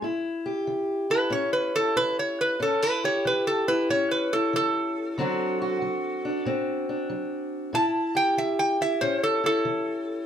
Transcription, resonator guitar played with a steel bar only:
1.11 B4
1.32 C#5
1.53 B4
1.76 A4
1.97 B4
2.19 C#5
2.41 B4
2.62 A4
2.83 B4
3.05 C#5
3.27 B4
3.47 A4
3.68 B4
3.90 C#5
4.11 B4
4.33 A4
4.56 A4
7.75 A5
8.17 G5
8.38 E5
8.59 G5
8.82 E5
9.01 C5
9.23 A4
9.46 A4

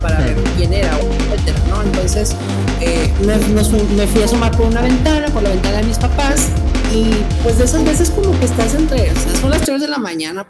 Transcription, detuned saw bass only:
Already playing: G1
0.46 A#1
0.74 G1
1.48 G1
2.31 G2
2.68 G1
4.35 C2
4.53 F1
5.27 F1
5.83 F1
6.38 A1
6.66 F1
7.40 F1
8.24 F2
8.60 F1

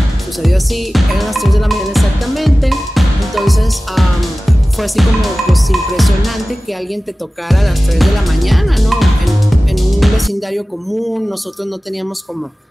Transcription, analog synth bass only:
0.19 G#1
0.35 G#1
0.70 G#1
1.20 G#2
1.46 G#1
1.86 B1
2.21 G#1
2.37 G#1
2.72 G#1
3.22 G#2
3.47 G#1
3.88 B1
4.23 G#1
4.38 G#1
4.73 G#1
5.24 G#2
5.49 G#1
5.89 B1
6.25 G#1
6.40 G#1
7.51 G#1
7.91 B1
8.26 G#1
8.41 G#1
8.77 G#1
9.27 G#2
9.52 G#1
9.93 B1

